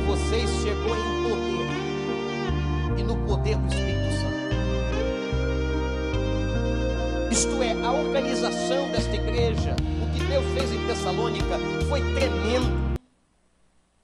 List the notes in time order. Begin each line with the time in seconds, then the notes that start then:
Already playing: A#3 F4 G4
0.05 D2 D3 G3
0.46 A#3
0.86 D3 F4
1.27 A#3
1.68 D3 G4
2.07 A#3
2.48 D2 D3 F4
2.89 A#1 A#3
3.29 C2 C3 C4 D#4 G4
3.70 G3 D5
3.90 G1
4.12 D#4
4.51 A#1 G3 C5
4.92 C4 A#4
5.32 C2 G3
5.73 D#4
6.13 G#1 G3 C5
6.53 A#1 F3 A#3 F4
6.95 F4
7.35 A#3 A#4
7.76 F4
8.16 A#3 D#5
8.56 F4
8.97 A#1 A#3, snare
9.38 D2 F4, mid tom
9.58 floor tom
9.78 D#2 D#3 G3 A#3 F4, kick, crash
10.19 G4, closed hi-hat
10.59 cross-stick, closed hi-hat
11.00 closed hi-hat
11.40 D#4 F4 G4 A#4, kick, closed hi-hat
11.81 D#2, closed hi-hat
12.20 D#4 F4 G4, cross-stick, closed hi-hat
12.62 C2, closed hi-hat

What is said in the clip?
vocês chegou em poder, e no poder do Espírito Santo. Isto é, a organização desta igreja, o que Deus fez em Tessalônica, foi tremendo.